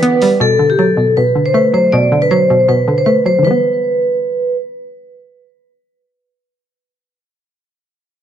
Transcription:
0.00 0.41 D3 medium
0.00 0.38 E3 medium
0.00 0.41 E3 medium
0.00 0.21 G3 medium
0.00 0.38 B3 medium
0.00 0.41 B3 medium
0.00 0.38 G4 medium
0.00 0.38 B4 medium
0.00 0.37 D5 medium
0.00 closed hi-hat medium
0.22 0.41 G3 medium
0.22 open hi-hat medium
0.40 0.96 B2 loud
0.40 0.68 A4 loud
0.59 1.34 D3 medium
0.70 0.77 G4 medium
0.79 1.72 F#3 medium
0.79 1.15 A4 medium
0.97 1.16 B2 medium
1.17 1.92 B2 medium
1.17 1.44 B4 medium
1.35 2.11 D3 medium
1.46 1.53 C5 medium
1.54 2.49 A3 medium
1.54 1.70 B4 medium
1.74 2.30 F#3 medium
1.74 1.89 C5 medium
1.92 2.49 B2 loud
1.92 2.20 D5 loud
2.12 2.87 D3 medium
2.22 2.29 B4 medium
2.31 3.24 F#3 medium
2.31 2.66 C5 medium
2.50 2.67 B2 medium
2.68 3.44 B2 medium
2.68 2.96 B4 medium
2.88 3.37 D3 medium
2.98 3.05 C5 medium
3.06 3.44 A3 medium
3.06 3.21 B4 medium
3.26 3.45 F#3 medium
3.26 3.41 C5 medium
3.39 7.57 D3 medium
3.43 7.61 E3 medium
3.43 4.54 B4 medium
3.47 7.65 G3 medium
3.51 7.69 B3 medium

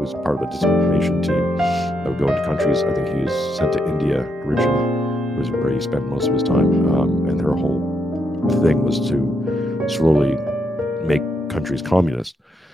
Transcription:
0.00 0.59 C3 medium
0.00 0.61 G3 soft
0.00 0.63 A#3 medium
0.00 0.63 C4 medium
0.00 0.65 D#4 medium
0.00 0.63 G4 soft
0.00 0.64 A#4 soft
0.00 0.11 C5 soft
0.00 0.31 D5 soft
0.00 0.12 D#5 medium
0.00 0.36 G5 medium
0.00 0.64 A#5 medium
0.00 0.64 C6 medium
0.14 0.43 D#5 medium
0.37 0.71 G5 medium
0.61 4.54 F2 medium
0.61 4.54 D#3 medium
0.61 4.54 A3 medium
0.61 2.59 G4 medium
0.61 2.55 A4 medium
0.61 1.32 D5 medium
1.28 1.57 C5 medium
1.59 1.74 F5 loud
2.28 2.34 D#5 medium
2.59 3.58 G4 medium
2.59 3.58 A4 medium
2.59 3.22 D5 medium
3.27 3.57 C5 medium
3.58 4.52 G4 medium
3.58 4.52 A4 medium
3.58 4.58 D#5 medium
4.52 6.49 A#2 medium
4.52 6.50 A#3 soft
4.52 6.21 C4 soft
4.57 6.48 F4 medium
4.57 6.48 G#4 medium
4.57 5.56 C5 loud
4.57 6.52 D5 medium
5.53 6.22 A#4 medium
6.20 7.47 C4 medium
6.20 8.11 D#4 medium
6.20 7.44 A4 medium
6.49 8.46 F2 medium
6.49 8.47 D#3 medium
6.49 8.47 G3 medium
6.54 8.48 A3 medium
7.48 8.12 C4 soft
7.81 8.32 D4 soft
8.12 8.64 D#4 soft
8.42 12.14 A#2 medium
8.42 12.14 C3 medium
8.42 12.14 G#3 medium
8.48 11.09 D4 medium
9.47 9.77 A#4 medium
9.80 10.10 C#5 medium
10.15 10.44 D5 medium
10.47 10.76 D5 medium
10.79 11.71 A#4 medium
11.08 12.14 A#3 soft
11.08 12.14 D4 soft

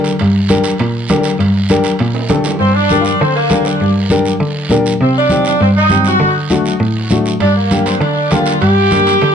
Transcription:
0.00 0.20 D3 medium
0.00 0.11 D4 medium
0.00 0.11 G4 medium
0.00 0.11 A#4 medium
0.04 high timbale medium
0.04 short guiro medium
0.19 0.32 G2 medium
0.19 high conga soft
0.19 high timbale medium
0.19 long guiro medium
0.49 0.71 D4 medium
0.49 0.71 G4 medium
0.49 0.71 A#4 medium
0.49 high conga medium
0.49 high timbale medium
0.49 short guiro medium
0.64 high timbale medium
0.64 short guiro medium
0.78 1.04 A#2 medium
0.78 high conga soft
0.78 high timbale medium
0.78 long guiro medium
1.08 1.39 D3 medium
1.08 1.31 D4 medium
1.08 1.31 G4 medium
1.08 1.31 A#4 medium
1.08 high conga medium
1.08 high timbale medium
1.08 low timbale medium
1.08 short guiro medium
1.23 high timbale medium
1.23 short guiro medium
1.38 1.52 G2 medium
1.38 high conga soft
1.38 high timbale medium
1.38 long guiro medium
1.69 1.91 D4 medium
1.69 1.91 G4 medium
1.69 1.91 A#4 medium
1.69 high conga medium
1.69 high timbale medium
1.69 short guiro medium
1.84 high timbale medium
1.84 short guiro medium
1.99 2.24 A#2 medium
1.99 high conga soft
1.99 high timbale medium
1.99 long guiro medium
2.15 high timbale medium
2.29 2.54 D3 medium
2.29 2.51 D4 medium
2.29 2.51 G4 medium
2.29 2.51 A4 medium
2.29 high conga medium
2.29 high timbale medium
2.29 short guiro medium
2.44 low timbale medium
2.44 short guiro medium
2.59 3.08 G2 medium
2.59 2.73 C4 medium
2.59 high conga soft
2.59 long guiro medium
2.74 3.01 D4 medium
2.89 3.11 D4 medium
2.89 3.12 G4 medium
2.89 3.12 A#4 medium
2.89 high conga medium
2.89 short guiro medium
3.01 3.20 D4 medium
3.01 3.05 F4 medium
3.01 short guiro medium
3.20 3.33 D3 medium
3.20 3.36 C4 medium
3.20 high conga soft
3.20 long guiro medium
3.35 3.63 A#3 medium
3.50 3.74 D3 medium
3.50 3.71 D4 medium
3.50 3.71 G4 medium
3.50 3.72 A#4 medium
3.50 high conga medium
3.50 short guiro medium
3.65 3.96 D4 medium
3.65 short guiro medium
3.80 4.28 G2 medium
3.80 high conga soft
3.80 long guiro medium
4.10 4.31 D4 medium
4.10 4.31 G4 medium
4.10 4.32 A#4 medium
4.10 high conga medium
4.10 short guiro medium
4.25 short guiro medium
4.40 4.52 D3 medium
4.40 high conga soft
4.40 long guiro medium
4.70 4.94 A#2 medium
4.70 4.91 D4 medium
4.70 4.91 G4 medium
4.70 4.92 A#4 medium
4.70 high conga medium
4.70 short guiro medium
4.86 short guiro medium
4.99 5.49 C3 medium
4.99 5.15 C4 medium
4.99 high conga soft
4.99 long guiro medium
5.18 5.45 D4 medium
5.29 5.51 C4 medium
5.29 5.52 D#4 medium
5.29 5.52 G4 medium
5.29 high conga medium
5.29 short guiro medium
5.45 5.60 D4 medium
5.45 short guiro medium
5.60 5.73 G2 medium
5.60 5.68 C4 medium
5.60 high conga soft
5.60 long guiro medium
5.76 6.04 D#4 medium
5.90 6.14 G2 medium
5.90 6.11 C4 medium
5.90 6.12 D#4 medium
5.90 6.12 G4 medium
5.90 high conga medium
5.90 short guiro medium
6.04 6.35 F#4 medium
6.04 short guiro medium
6.19 6.68 D3 medium
6.19 high conga soft
6.19 long guiro medium
6.50 6.71 A3 medium
6.50 6.72 D4 medium
6.50 6.72 F#4 medium
6.50 high conga medium
6.50 short guiro medium
6.66 short guiro medium
6.80 6.92 A2 medium
6.80 high conga soft
6.80 long guiro medium
7.10 7.34 A2 medium
7.10 7.32 A3 medium
7.10 7.32 D4 medium
7.10 7.32 F#4 medium
7.10 high conga medium
7.10 short guiro medium
7.26 short guiro medium
7.40 7.88 G2 medium
7.40 7.55 D4 medium
7.40 high conga soft
7.40 high timbale medium
7.40 long guiro medium
7.56 7.84 A#3 medium
7.71 7.92 A#3 medium
7.71 7.92 D4 medium
7.71 7.92 G4 medium
7.71 high conga medium
7.71 high timbale medium
7.71 short guiro medium
7.86 8.01 C4 medium
7.86 high timbale medium
7.86 short guiro medium
8.00 8.13 D3 medium
8.00 8.29 D4 medium
8.00 high conga soft
8.00 high timbale medium
8.00 long guiro medium
8.30 8.55 D3 medium
8.30 8.52 A#3 medium
8.30 8.52 D4 medium
8.30 8.61 F4 medium
8.30 8.52 G4 medium
8.30 high conga medium
8.30 high timbale medium
8.30 short guiro medium
8.46 high timbale medium
8.46 short guiro medium
8.61 9.09 G2 medium
8.61 9.34 G4 loud
8.61 high conga soft
8.61 high timbale medium
8.61 long guiro medium
8.91 9.12 A#3 medium
8.91 9.13 D4 medium
8.91 9.13 G4 medium
8.91 high conga medium
8.91 high timbale medium
8.91 short guiro medium
9.07 high timbale medium
9.07 short guiro medium
9.21 9.34 D3 medium
9.21 high conga soft
9.21 high timbale medium
9.21 long guiro medium

